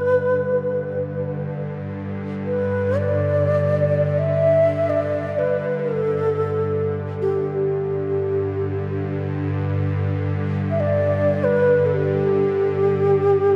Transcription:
Already playing: G2 D3 B4
0.43 G2 D3
2.45 B4
2.97 D5
4.18 E5
4.89 D5
5.39 B4
5.80 A4
7.22 G4
10.71 E5
10.80 D5
11.44 B4
11.86 A4
11.94 G4

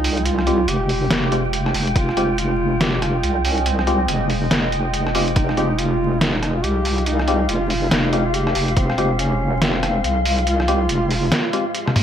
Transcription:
Already playing: C2 G#3 D#4 F4 G5
0.04 open hi-hat
0.17 closed hi-hat
0.26 F4, closed hi-hat
0.39 cross-stick
0.47 G#3 C4 F4 G4, closed hi-hat
0.68 F1 G4, closed hi-hat
0.89 open hi-hat
1.11 F1, snare, closed hi-hat
1.32 G#3 C4 F4 G4, closed hi-hat
1.53 closed hi-hat
1.66 cross-stick
1.74 F1, open hi-hat
1.87 closed hi-hat
1.96 F1 F4 D#5, kick, closed hi-hat
2.09 cross-stick
2.17 G#3 C4 F4 G4, closed hi-hat
2.38 F4, closed hi-hat
2.81 G4, snare, closed hi-hat
3.02 F4, cross-stick, closed hi-hat
3.23 C2, closed hi-hat
3.45 C#4, open hi-hat
3.58 closed hi-hat
3.66 C4, closed hi-hat
3.79 cross-stick
3.87 G#3 C4 F4 G4, closed hi-hat
4.08 F1, closed hi-hat
4.30 open hi-hat
4.51 F1, snare, closed hi-hat
4.72 closed hi-hat
4.94 closed hi-hat
5.07 cross-stick
5.15 G#3 C4 F4 G4, open hi-hat
5.28 closed hi-hat
5.36 F1 D#4 F5 G5, kick, closed hi-hat
5.49 cross-stick
5.57 G#3 C4 F4 G4, closed hi-hat
5.79 F4, closed hi-hat
6.21 D#4, snare, closed hi-hat
6.43 cross-stick, closed hi-hat
6.55 F4
6.64 C2 G4, closed hi-hat
6.85 open hi-hat
6.98 closed hi-hat
7.06 D#4, closed hi-hat
7.19 cross-stick
7.28 G#3 C4 F4 G4, closed hi-hat
7.49 F1 F4, closed hi-hat
7.70 open hi-hat
7.91 F1 D#4, snare, closed hi-hat
8.13 G#3 C4 F4 G4, closed hi-hat
8.26 F4
8.34 G4, closed hi-hat
8.47 cross-stick
8.55 F1, open hi-hat
8.68 closed hi-hat
8.76 F1 C4 C6, kick, closed hi-hat
8.90 cross-stick
8.98 G#3 C4 F4 G4, closed hi-hat
9.19 C#4, closed hi-hat
9.62 C4, snare, closed hi-hat
9.83 cross-stick, closed hi-hat
10.04 C2, closed hi-hat
10.25 open hi-hat
10.39 closed hi-hat
10.47 F4, closed hi-hat
10.60 cross-stick
10.68 G#3 C4 F4 G4, closed hi-hat
10.89 F1, closed hi-hat
11.11 open hi-hat
11.32 snare, closed hi-hat
11.53 G#3 C4 F4 G4, closed hi-hat
11.75 closed hi-hat
11.88 cross-stick, high tom
11.96 open hi-hat, mid tom

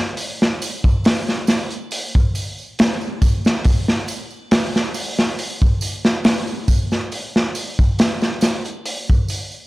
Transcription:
0.17 open hi-hat, tambourine
0.42 snare
0.62 open hi-hat, tambourine, triangle
0.84 kick, tambourine
1.04 snare, open hi-hat, tambourine
1.28 snare, tambourine
1.47 snare, open hi-hat, tambourine, triangle
1.70 closed hi-hat, tambourine
1.91 open hi-hat, tambourine
2.15 kick, tambourine
2.35 open hi-hat, tambourine
2.59 tambourine
2.79 snare, open hi-hat, tambourine
3.01 tambourine
3.22 kick, open hi-hat, tambourine
3.45 snare, tambourine
3.64 kick, open hi-hat, tambourine
3.88 snare
4.08 open hi-hat, tambourine, triangle
4.30 tambourine
4.51 snare, open hi-hat, tambourine
4.75 snare, tambourine
4.94 open hi-hat, tambourine, triangle
5.18 snare, tambourine
5.39 open hi-hat, tambourine
5.61 kick, tambourine
5.81 open hi-hat, tambourine
6.04 snare, tambourine
6.24 snare, open hi-hat, tambourine
6.47 tambourine
6.68 kick, open hi-hat, tambourine
6.91 snare, tambourine
7.12 open hi-hat, tambourine
7.36 snare
7.55 open hi-hat, tambourine, triangle
7.79 kick, tambourine
7.98 snare, open hi-hat, tambourine
8.22 snare, tambourine
8.41 snare, open hi-hat, tambourine, triangle
8.65 closed hi-hat, tambourine
8.86 open hi-hat, tambourine
9.10 kick, tambourine
9.28 open hi-hat, tambourine
9.52 tambourine

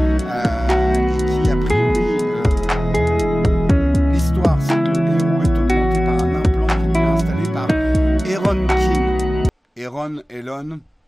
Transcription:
Already playing: B1 D#3 F#3 A3 B3 D#4 F#4 B4
0.19 closed hi-hat
0.45 B1, kick, closed hi-hat
0.69 F#4, clap, closed hi-hat
0.95 closed hi-hat
1.19 closed hi-hat
1.45 E1, closed hi-hat
1.69 B2 E3 G#3 E4 G#4 D#5, closed hi-hat
1.88 E1
1.95 closed hi-hat
2.19 closed hi-hat
2.45 E1, kick, closed hi-hat
2.51 closed hi-hat
2.57 closed hi-hat
2.63 closed hi-hat
2.70 clap, closed hi-hat
2.94 E2 G#4, closed hi-hat
3.07 closed hi-hat
3.19 E1, closed hi-hat
3.45 E1, kick, closed hi-hat
3.69 C#2 C#3 E3 B3 C#4 C#5, kick, closed hi-hat
3.94 C#2, closed hi-hat
4.19 closed hi-hat
4.45 C#3, kick, closed hi-hat
4.70 E4, clap, closed hi-hat
4.95 closed hi-hat
5.20 closed hi-hat
5.44 A1, closed hi-hat
5.69 F#3 A3 C#4 F#4, closed hi-hat
5.95 closed hi-hat
6.19 E2, closed hi-hat
6.32 A1
6.45 A1, kick, closed hi-hat
6.70 clap, closed hi-hat
6.95 E4, closed hi-hat
7.19 closed hi-hat
7.32 A2
7.45 closed hi-hat
7.69 B1 D#3 F#3 B3 D#4 B4, kick, closed hi-hat
7.95 B1, closed hi-hat
8.19 closed hi-hat
8.45 B1, kick, closed hi-hat
8.69 F#4, clap, closed hi-hat
8.95 closed hi-hat
9.20 closed hi-hat
9.45 E1, closed hi-hat

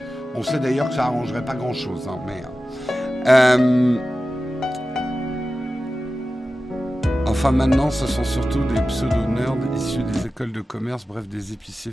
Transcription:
Already playing: C#3 E3 B3 C#4 D#4 G#4 B4 C#5
0.47 D#3 E3 B3 E5
0.81 D#3 E3 B3 E5
2.89 D#3 F#3 A#3 C#4 F#4 C#5
3.58 D#5
3.95 F#3 A#3 C#4
4.62 F#5
4.96 F#3 A#3 C#4 F#5
6.70 F#3 A#3 C#4
7.03 C#2 E3 G#3 B3 E4 G#4 B4 D#5, kick, closed hi-hat
7.39 closed hi-hat
7.72 G#1 C#5, kick, closed hi-hat
8.06 B1, snare, closed hi-hat
8.43 closed hi-hat
8.76 C2 E5, kick, closed hi-hat
9.11 C#2 E3 B3 D#5 E5, kick, closed hi-hat
9.47 closed hi-hat
9.81 A#1, closed hi-hat
10.14 B1 E3 B3 D#5, snare, closed hi-hat

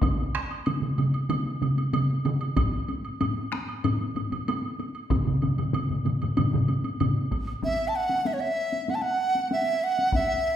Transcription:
0.02 taiko, taiko mid, taiko high, high woodblock
0.19 taiko high
0.35 taiko rim, high woodblock
0.50 taiko high, high woodblock
0.66 taiko mid, taiko high, high woodblock
0.82 taiko mid, taiko high
0.98 taiko mid, taiko high, high woodblock
1.14 taiko high, high woodblock
1.29 taiko mid, taiko high, high woodblock
1.46 taiko high
1.62 taiko mid, taiko high, high woodblock
1.77 taiko high, high woodblock
1.93 taiko mid, taiko high, high woodblock
2.10 taiko high
2.25 taiko mid, taiko high, high woodblock
2.41 taiko high, high woodblock
2.57 taiko, taiko low-mid, taiko high, high woodblock
2.73 taiko high
2.88 taiko high, high woodblock
3.05 taiko high, high woodblock
3.21 taiko low-mid, taiko high, high woodblock
3.37 taiko high
3.52 taiko rim, taiko high, high woodblock
3.68 taiko high, high woodblock
3.84 taiko low-mid, taiko high, high woodblock
4.01 taiko high
4.16 taiko low-mid, taiko high, high woodblock
4.32 taiko low-mid, taiko high, high woodblock
4.48 taiko high, high woodblock
4.65 taiko high
4.79 taiko high, high woodblock
4.95 taiko high, high woodblock
5.10 taiko, taiko low-mid, taiko mid, taiko high, high woodblock
5.27 taiko low-mid, taiko mid, taiko high
5.42 taiko low-mid, taiko mid, taiko high, high woodblock
5.58 taiko low-mid, taiko mid, taiko high, high woodblock
5.73 taiko low-mid, taiko mid, taiko high, high woodblock
5.90 taiko low-mid, taiko mid, taiko high
6.05 taiko low-mid, taiko mid, taiko high, high woodblock
6.22 taiko low-mid, taiko mid, taiko high, high woodblock
6.37 taiko low-mid, taiko mid, taiko high, high woodblock
6.53 taiko low-mid, taiko mid, taiko high
6.68 taiko high, high woodblock
6.84 taiko high, high woodblock
7.00 taiko low-mid, taiko mid, taiko high, high woodblock
7.16 taiko high
7.32 taiko, taiko high, high woodblock
7.47 high woodblock
7.62 E5, taiko, taiko high
7.88 A5
7.96 F#5
8.09 taiko high
8.25 E5, taiko high
8.33 C#5
8.40 E5
8.73 taiko high
8.88 F#5, taiko high
8.95 A5
9.02 F#5
9.35 taiko high
9.51 E5, taiko high
9.84 F#5
9.99 taiko high
10.12 E5, taiko, taiko high

